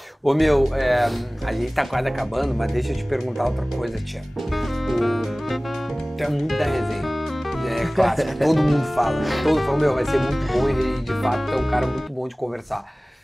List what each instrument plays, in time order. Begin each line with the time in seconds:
0.39 upright bass F1, ride
0.54 grand piano D#4 G4 G#4 C5
0.66 hi-hat pedal, ride
0.80 grand piano D#4 G4 G#4 C5, ride
0.91 upright bass G#1
1.06 snare
1.16 hi-hat pedal, ride
1.41 upright bass A#1, grand piano C#4 F4 G#4 C5, ride
1.51 snare
1.59 snare
1.67 hi-hat pedal, ride
1.82 muted upright bass stroke, snare, ride
1.93 upright bass F1, ride
2.07 grand piano C#4 F4 G#4 C5
2.18 hi-hat pedal, ride
2.25 upright bass A#1
2.34 upright bass D2, ride
2.42 upright bass C#2, ride
2.59 grand piano D#4 F4 G#4 B4
2.69 hi-hat pedal, ride
2.84 grand piano D#4 F4 G#4 B4, ride
2.94 upright bass G#2, ride
3.20 hi-hat pedal, ride
3.35 grand piano E4 G4 A#4 C5, ride
3.45 upright bass C2, ride
3.71 grand piano E4 G4 A#4 C5, hi-hat pedal, ride
3.85 muted upright bass stroke, ride
3.95 upright bass G1, ride
4.22 hi-hat pedal
4.36 grand piano F3 D#4 G4 G#4 A#4, muted upright bass stroke, snare
4.47 upright bass F1, kick, ride
4.52 tenor saxophone D#4, alto saxophone G#4
4.63 alto saxophone D#4, snare, ride
4.67 tenor saxophone C4
4.72 hi-hat pedal
4.87 grand piano C4 D#4 G4 G#4, snare, ride
4.96 upright bass G#1, alto saxophone D#4, ride
5.01 tenor saxophone A#3
5.23 tenor saxophone G#3, alto saxophone C4, hi-hat pedal, ride
5.39 tenor saxophone D#4, alto saxophone G4, ride
5.48 upright bass A#1, grand piano C4 C#4 F4 G#4, tenor saxophone C4, alto saxophone F4, ride
5.64 tenor saxophone C#4, alto saxophone F4
5.74 hi-hat pedal, ride
5.88 upright bass C#2, grand piano A#3 C#4 F4 A#4, ride
5.98 upright bass D#2, ride
6.24 upright bass G1, hi-hat pedal, ride
6.39 ride
6.49 upright bass G#1, tenor saxophone G#4, alto saxophone C5, ride
6.64 grand piano A#3 C4 D#4 G4, tenor saxophone F4, alto saxophone G#4, kick, ride
6.74 hi-hat pedal
6.90 snare, ride
7.01 upright bass D#2, tenor saxophone D#4, alto saxophone G4
7.26 tenor saxophone C4, alto saxophone D#4, hi-hat pedal, ride
7.42 tenor saxophone G4, alto saxophone A#4, ride
7.52 upright bass C2, grand piano A#3 C4 E4 G4, tenor saxophone E4, alto saxophone G4, ride
7.69 tenor saxophone E4, alto saxophone G4
7.77 upright bass A#1, hi-hat pedal, ride
7.92 ride
8.02 upright bass G1, ride
8.18 grand piano A#3 C4 E4 G4
8.27 hi-hat pedal, ride
8.42 muted upright bass stroke
8.52 upright bass F1, alto saxophone C5, ride
8.56 tenor saxophone G4
8.68 grand piano A3 C4 D4 G4, alto saxophone A4, snare, ride
8.72 tenor saxophone F4
8.78 hi-hat pedal
8.93 muted upright bass stroke, ride
9.03 upright bass D2, tenor saxophone D4, alto saxophone F#4, ride
9.19 grand piano A3 C4 E4 G#4, kick
9.29 tenor saxophone C4, alto saxophone F#4, hi-hat pedal, ride
9.45 tenor saxophone G#4, alto saxophone B4
9.54 upright bass G1, tenor saxophone G4, alto saxophone A#4, ride
9.69 grand piano A#3 C#4 F4 A4, tenor saxophone D#4, alto saxophone G4
9.80 hi-hat pedal, ride
9.88 upright bass A#1
9.96 upright bass G1
10.04 upright bass F#1, tenor saxophone C#4, alto saxophone E4, ride
10.21 snare
10.29 upright bass F#1, tenor saxophone C4, alto saxophone E4, hi-hat pedal, ride
10.46 tenor saxophone F#4, alto saxophone A#4, ride
10.55 upright bass F1, grand piano G#3 C4 D#4 G4, alto saxophone G#4, ride
10.60 tenor saxophone D#4
10.72 tenor saxophone C4, alto saxophone D#4, kick
10.81 hi-hat pedal, ride
10.96 ride
11.07 upright bass G#1, tenor saxophone A#3, alto saxophone D#4, ride
11.21 grand piano G#3 C4 D#4 F4, tenor saxophone C4, alto saxophone D#4
11.31 tenor saxophone C#4, alto saxophone F4, hi-hat pedal, ride
11.47 tenor saxophone D#4, alto saxophone G#4, ride
11.57 upright bass C2, ride
11.73 grand piano G#3 C4 D#4 G4
11.82 hi-hat pedal, ride
11.97 upright bass D#2, ride